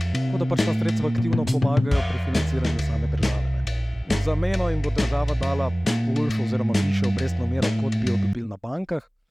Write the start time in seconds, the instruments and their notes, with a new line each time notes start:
Already playing: tonewheel organ F2
0.01 ride
0.14 tonewheel organ C3, ride
0.58 tonewheel organ A2, snare, hi-hat pedal, ride
0.88 ride
1.02 tonewheel organ A#2
1.18 mid tom
1.33 mid tom
1.47 tonewheel organ C3, hi-hat pedal, mid tom
1.62 mid tom
1.77 mid tom
1.91 tonewheel organ F2, kick, crash
2.34 tonewheel organ D#2, snare, hi-hat pedal, ride
2.64 snare, ride
2.78 tonewheel organ D2, ride
3.21 tonewheel organ C2, snare, hi-hat pedal, ride
3.65 tonewheel organ A#1, ride
3.95 tonewheel organ A#1
4.09 tonewheel organ G1, snare, hi-hat pedal, ride
4.53 tonewheel organ G#1, ride
4.84 ride
4.98 tonewheel organ A#1, snare, hi-hat pedal, ride
5.28 ride
5.42 tonewheel organ F2, ride
5.86 tonewheel organ A#2, snare, hi-hat pedal, ride
6.16 ride
6.29 tonewheel organ A2, ride
6.73 tonewheel organ G2, snare, hi-hat pedal, ride
7.04 ride
7.17 tonewheel organ F2, ride
7.62 tonewheel organ A2, snare, hi-hat pedal, ride
7.92 ride
8.05 tonewheel organ G2, ride